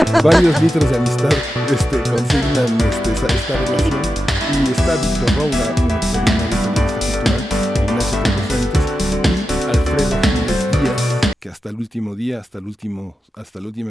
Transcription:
Already playing: A2 C4 A4 B4 E5
0.07 A2, closed hi-hat
0.19 A2, closed hi-hat
0.32 A1, kick, snare, closed hi-hat
0.44 A2 C4 A4 B4 F#5, closed hi-hat
0.56 A2, closed hi-hat
0.69 closed hi-hat
0.81 B1 B2 B3 F#4 A4 D5, kick, closed hi-hat
0.94 closed hi-hat
1.06 B2, closed hi-hat, high conga
1.18 B2 B3 F#4 A4 D5, closed hi-hat
1.31 B1, kick, snare, closed hi-hat
1.43 closed hi-hat
1.56 B2 B3 F#4 A4 D5
1.68 closed hi-hat
1.80 B1, kick, closed hi-hat
1.93 B2 B3 F#4 A4 D5, closed hi-hat
2.05 B2, closed hi-hat, high conga
2.18 B2, closed hi-hat
2.30 B1, kick, snare, closed hi-hat
2.42 B2 B3 F#4 A4 E5, closed hi-hat
2.55 B2, closed hi-hat, high conga
2.67 closed hi-hat
2.80 G2 B3 E4 G4 D5, kick, closed hi-hat
2.92 snare, closed hi-hat
3.04 G1, closed hi-hat
3.17 G2 B3 E4 G4 D5, closed hi-hat
3.29 G2, kick, snare, closed hi-hat
3.42 closed hi-hat
3.54 G1 G2 B3 E4 G4 D5, high conga
3.67 closed hi-hat
3.79 G2, kick, closed hi-hat
3.91 G2 B3 E4 G4 D5, closed hi-hat
4.04 G1, closed hi-hat
4.16 G1, closed hi-hat
4.28 G2, kick, snare, closed hi-hat
4.41 G2 B3 E4 G4 E5, closed hi-hat
4.53 G1, closed hi-hat
4.66 closed hi-hat
4.78 E2 E3 B3 E4 G4 E5, kick, closed hi-hat, crash
4.90 closed hi-hat
5.03 E1, open hi-hat, high conga
5.15 E3 B3 E4 G4 E5, closed hi-hat
5.28 E2, kick, snare, closed hi-hat
5.40 closed hi-hat
5.52 E1 E3 B3 E4 G4 E5, open hi-hat
5.65 closed hi-hat
5.77 E2, kick, closed hi-hat
5.90 E3 B3 E4 G4 E5, closed hi-hat
6.02 E1, open hi-hat, high conga
6.14 E1 E3 B3 E4 G4 F#5, closed hi-hat
6.27 E2 E3 B3 E4 G4 E5, kick, snare, closed hi-hat
6.39 closed hi-hat
6.52 E1 G2 B3 E4 G4 D5, open hi-hat, high conga
6.64 closed hi-hat
6.76 G2 B3 G4 A4 D5, kick, closed hi-hat
6.89 closed hi-hat
7.01 G1, open hi-hat
7.14 G2 B3 G4 A4 D5, closed hi-hat
7.26 G2, kick, snare, closed hi-hat
7.38 closed hi-hat
7.51 G1 G2 B3 G4 A4 D5, open hi-hat, high conga
7.63 closed hi-hat
7.76 G2, kick, closed hi-hat
7.88 G2 B3 G4 A4 D5, closed hi-hat
8.00 G1, open hi-hat
8.13 G1 G2 B3 G4 A4 E5, closed hi-hat
8.25 G2 D5, kick, snare, closed hi-hat
8.38 closed hi-hat
8.50 G1 B3 G4 A4 B4, open hi-hat
8.62 closed hi-hat
8.75 D2 D3 C4 F#4 A4 D5, kick, closed hi-hat
8.87 closed hi-hat
8.99 D1, open hi-hat, high conga
9.12 D3 C4 F#4 A4 D5, closed hi-hat
9.24 D2, kick, snare, closed hi-hat
9.37 closed hi-hat
9.49 D1 D3 C4 F#4 A4 D5, open hi-hat
9.62 closed hi-hat
9.74 D2, kick, closed hi-hat
9.86 D3 C4 F#4 A4 D5, closed hi-hat
9.99 D1, open hi-hat, high conga
10.11 D1 D3 C4 F#4 A4 E5, closed hi-hat
10.23 D2 D3 C4 F#4 A4 D5, kick, snare, closed hi-hat
10.36 closed hi-hat
10.48 D1 C4 F#4 A4 C5, open hi-hat, high conga
10.61 closed hi-hat
10.73 B1 B2 B3 F#4 A4 D5, kick, closed hi-hat
10.85 snare, closed hi-hat
10.98 B2, open hi-hat
11.10 B2 B3 F#4 A4 D5, closed hi-hat
11.23 B1, kick, snare, closed hi-hat

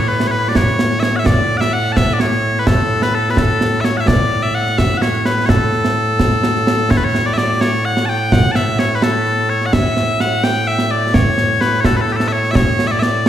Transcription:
Already playing: A2
0.09 B4
0.20 snare
0.28 B4 C#5
0.49 D5
0.55 C#5, concert bass drum, snare
0.68 snare
0.79 snare
0.91 snare
1.00 C#5 E5, snare
1.16 E5 F#5
1.26 D5, concert bass drum, snare
1.57 E5 F#5
1.61 snare
1.73 F#5
1.92 A5
1.97 E5, concert bass drum, snare
2.08 snare
2.13 D5
2.20 C#5, snare
2.32 snare
2.59 B4
2.67 A4, concert bass drum, snare
3.02 B4, snare
3.14 A4
3.30 B4
3.37 A4, concert bass drum, snare
3.49 snare
3.61 snare
3.73 snare
3.81 C#5 E5, snare
3.97 E5 F#5
4.07 D5, concert bass drum, snare
4.43 E5
4.55 F#5
4.67 snare
4.78 E5, concert bass drum, snare
4.90 snare
4.98 F#5
5.02 C#5, snare
5.14 snare
5.25 B4, snare
5.46 A4 C#5, concert bass drum, snare
5.72 snare
5.85 snare
6.20 concert bass drum, snare
6.32 snare
6.43 snare
6.56 snare
6.67 snare
6.90 C#5, concert bass drum, snare
6.97 B4
7.05 C#5
7.15 snare
7.26 D5
7.34 D5 E5
7.38 snare
7.61 C#5, snare
7.85 F#5
7.97 snare
8.05 G5 A5
8.32 F#5, concert bass drum, snare
8.52 A5, snare
8.56 E5
8.79 C#5, snare
8.95 B4
9.02 A4, snare
9.26 snare
9.49 C#5
9.61 snare
9.66 F#5
9.73 E5, concert bass drum, snare
9.97 snare
10.20 F#5, snare
10.44 G5, snare
10.67 E5
10.79 snare
10.91 D5
11.14 C#5, concert bass drum, snare
11.38 snare
11.61 B4, snare
11.81 C#5, concert bass drum, snare
11.85 A4
11.96 B4
12.01 A4
12.08 snare
12.12 G4 A4
12.20 snare
12.28 E5
12.32 C#5
12.44 snare
12.51 E5
12.55 C#5, concert bass drum, snare
12.79 snare
12.87 E5
12.91 D5
12.99 D5 E5, snare

